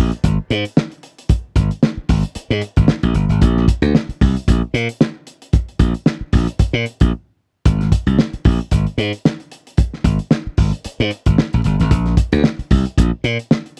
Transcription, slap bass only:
Already playing: A#1
0.24 G#1
0.50 G#2
1.56 G#1
1.97 muted slap bass stroke
2.09 G#1
2.36 muted slap bass stroke
2.50 G#2
2.77 G#1
3.03 A#1
3.15 G1
3.29 G#1
3.42 A#1
3.82 D2
4.09 muted slap bass stroke
4.21 C2
4.48 A#1
4.74 A#2
5.79 A#1
6.21 muted slap bass stroke
6.33 A#1
6.59 muted slap bass stroke
6.73 A#2
7.01 A#1
7.65 G#1
8.07 C2
8.34 muted slap bass stroke
8.45 A#1
8.72 G#1
8.98 G#2
10.04 G#1
10.47 muted slap bass stroke
10.58 G#1
10.85 muted slap bass stroke
11.00 G#2
11.26 G#1
11.54 A#1
11.65 G1
11.80 G#1
11.91 A#1
12.32 D2
12.59 muted slap bass stroke
12.71 C2
12.98 A#1
13.24 A#2

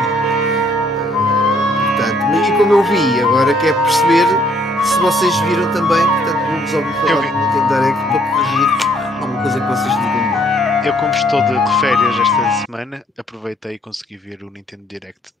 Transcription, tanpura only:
Already playing: C#2 G#2 C#3
0.11 C#3
0.64 C#2
1.17 G#2
1.69 C#3
2.22 C#3
2.75 C#2
3.26 G#2
3.78 C#3
4.31 C#3
4.82 C#2
5.32 G#2
5.86 C#3
6.37 C#3
6.86 C#2
7.33 G#2
7.84 C#3
8.35 C#3
8.85 C#2
9.37 G#2
9.86 C#3
10.36 C#3
10.87 C#2
11.37 G#2
11.85 C#3
12.32 C#3

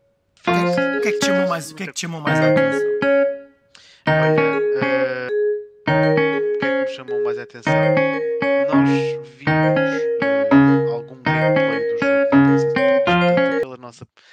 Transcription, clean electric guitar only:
0.47 F4
0.78 C#4
1.22 C#4
2.27 D#4
2.57 C#4
3.02 C#4
4.07 D#4
4.38 C#4
4.82 C#4
5.88 D#4
6.17 C#4
6.62 C#4
7.67 D#4
7.97 C#4
8.42 C#4
9.47 D#4
9.76 C#4
10.22 C#4
11.26 D#4
11.56 C#4
12.02 C#4
12.76 C4
13.07 F4
13.37 C#4

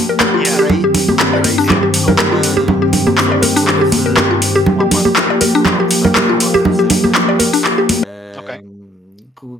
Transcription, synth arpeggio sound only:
0.09 A#4
0.20 A#4
0.34 F4
0.59 G4
0.84 G4
1.09 G4
1.33 D5
1.44 A#4
1.58 D4
1.83 G4
2.08 A#4
2.18 A#4
2.32 F4
2.57 G4
2.82 G4
3.07 G4
3.32 D5
3.42 A#4
3.56 D4
3.81 G4
4.06 A#4
4.17 A#4
4.31 F4
4.56 G4
4.80 G4
5.05 G4
5.30 D5
5.41 A#4
5.55 D4
5.80 G4
6.05 A#4
6.15 A#4
6.29 F4
6.54 G4
6.79 G4
7.04 G4
7.29 D5
7.39 A#4
7.53 D4
7.78 G4

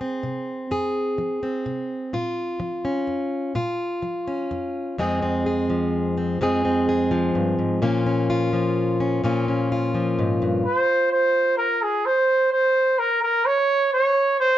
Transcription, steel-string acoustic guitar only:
Already playing: F3 G#4
0.01 C4
0.23 C3
0.71 F2 G#4
1.18 F3
1.43 C4
1.66 C3
2.13 A#2 F4
2.60 F3
2.85 C#4
3.07 F2
3.55 A#2 F4
4.02 F3
4.28 C#4
4.51 F2
4.98 F2 G#3 C4 G#4
5.22 C4
5.46 G#4
5.70 F3
6.17 C4
6.41 F2 G#3 C4 G#4
6.65 C4
6.89 G#4
7.11 F3
7.35 G2
7.59 G#2
7.82 A#2 A#3 C#4 F4
8.06 C#4
8.30 F4
8.53 F3
9.00 C#4
9.24 A#2 A#3 C#4 F4
9.48 C#4
9.72 F4
9.95 F3
10.19 G#2
10.42 G2

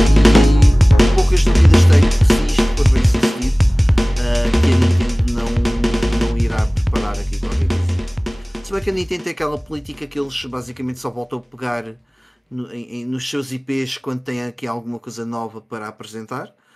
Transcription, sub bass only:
0.06 G#1
0.62 F1
1.28 F1
1.55 F2
2.03 D#1
2.77 F1
3.42 D#1
3.52 F1
3.60 F1
4.26 F1
4.54 F2
5.01 D#1
5.75 F1
6.03 G#1
6.58 F1
7.24 F1
7.52 F2
7.99 D#1
8.73 F1
9.38 D#1
9.48 F1
9.57 F1
10.22 F1
10.50 F2
10.97 D#1
11.72 F1
11.99 G#1

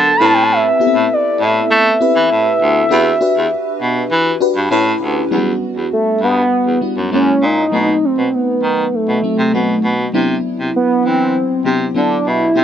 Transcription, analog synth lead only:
Already playing: A5
0.17 B5
0.24 A5
0.34 G5
0.43 A5
0.52 E5
1.13 D5
1.43 E5
5.93 A3
6.23 B3
7.14 C#4
7.44 D#4
8.05 C4
8.34 B3
8.95 A3
10.76 B3
11.05 C4
11.96 D4
12.28 E4

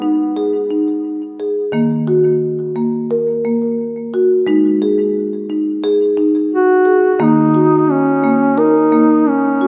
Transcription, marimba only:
Already playing: G#3
0.02 D#4
0.36 G#4
0.71 D#4
1.40 G#4
1.72 D#3 A#3
2.07 F#4
2.76 A#3
3.11 A#4
3.45 A#3
4.14 F#4
4.47 G#3 D#4
4.82 G#4
5.50 D#4
5.84 G#4
6.17 D#4
6.85 G#4
7.19 D#3 A#3
7.54 F#4
8.24 A#3
8.58 A#4
8.92 A#3
9.61 F#4

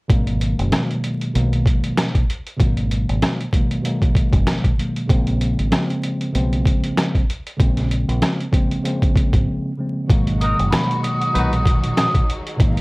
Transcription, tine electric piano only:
0.08 B2 D#3 F#3 G#3 A#3
0.70 B2 D#3 F#3 G#3 A#3
1.33 B2 D#3 F#3 G#3 A#3
2.56 B2 D#3 F#3 G#3 A#3
3.53 B2 D#3 F#3 G#3 A#3
3.83 B2 D#3 F#3 G#3 A#3
4.77 B2 D#3 F#3 G#3 A#3
5.08 C#3 F3 G#3 A#3 C4
5.70 C#3 F3 G#3 A#3 C4
6.33 C#3 F3 G#3 A#3 C4
7.57 C#3 F3 G#3 A#3 C4
8.51 C#3 F3 G#3 A#3 C4
8.83 C#3 F3 G#3 A#3 C4
9.77 C#3 F3 G#3 A#3 C4
10.08 B2 D#3 F#3 G#3 A#3
10.70 B2 D#3 F#3 G#3 A#3
11.33 A#2 B2 D#3 F#3 G#3
12.56 B2 D#3 F#3 G#3 A#3

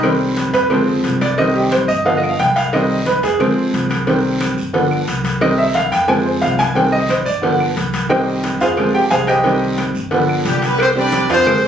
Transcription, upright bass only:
Already playing: C2
0.53 F2
1.04 C2
1.88 G1
2.39 C2
3.23 F2
3.74 C2
4.58 G1
5.08 C2
5.91 F2
6.42 C2
7.26 G1
7.76 C2
8.61 F2
9.11 C2
9.95 G1
10.45 C2
11.29 F2

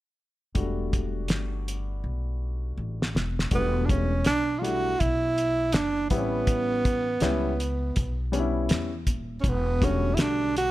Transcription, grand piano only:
0.55 G3 A3 D4 F#4
3.51 F#3 A3 D4 F#4
3.58 G3
4.62 G3 A3 D4 E4
6.11 G3 B3 C4 E4
6.18 C#4
7.21 G3 B3 C#4 E4
8.32 G3 B3 C#4 D4
8.40 E4
9.82 D3 G3 A3 F#4

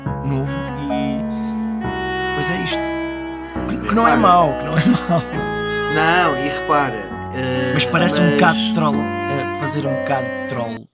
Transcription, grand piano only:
0.06 C#2
0.90 D#5 F#5
1.84 C2
2.72 D#5 G#5
3.55 B1
4.41 D#5 G#5
5.36 A1
6.25 C#5 F#5
7.11 F#2
7.98 C#5 F#5
8.93 G2
9.85 C#5 D#5

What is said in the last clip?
novo e, e depois é isto. Que, que não é mau, que não é mau. Não, e repara. Uh, mas parece mas... um bocado troll, uh, fazer um bocado de troll.